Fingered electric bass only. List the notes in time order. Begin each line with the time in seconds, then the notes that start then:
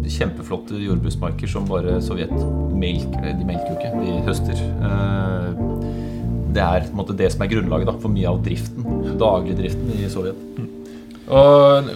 Already playing: D2
0.89 A#1
1.08 G1
1.49 G1
1.89 C2
2.31 D2
2.94 C2
3.14 C2
4.17 G1
4.37 F1
4.78 A1
5.60 G1
6.22 A#1
6.43 D2
7.24 G1
7.66 A#1
8.08 A1
8.89 C2
9.51 G1
9.71 G1
11.35 C2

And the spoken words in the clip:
kjempeflotte jordbruksmarker som bare Sovjet melker De melker jo ikke, de høster. Eh, det er på en måte det som er grunnlaget da, for mye av driften. Dagligdriften i Sovjet. Og